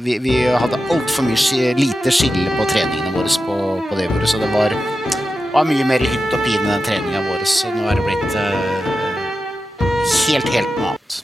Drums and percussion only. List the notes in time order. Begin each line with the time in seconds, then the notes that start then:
0.29 frame drum
0.60 frame drum
0.93 frame drum
1.25 frame drum
2.20 frame drum
2.52 frame drum
2.84 frame drum
3.15 frame drum
4.10 frame drum
4.42 frame drum
4.74 frame drum
5.06 frame drum
6.01 frame drum
6.33 frame drum
6.65 frame drum
6.96 frame drum
7.91 frame drum, tombak dum
8.23 tombak tek, frame drum
8.54 tombak tek, frame drum
8.86 tombak tek, frame drum
9.18 tombak ka
9.80 frame drum, tombak dum
10.13 tombak tek, frame drum
10.44 tombak tek, frame drum
10.77 tombak tek, frame drum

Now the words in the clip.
Vi, vi hadde altfor lite skille på treningene våre på, på det bordet, så det var, var mye mer hytt og pine den treninga vår. Så nå er det blitt uh, helt, helt noe annet.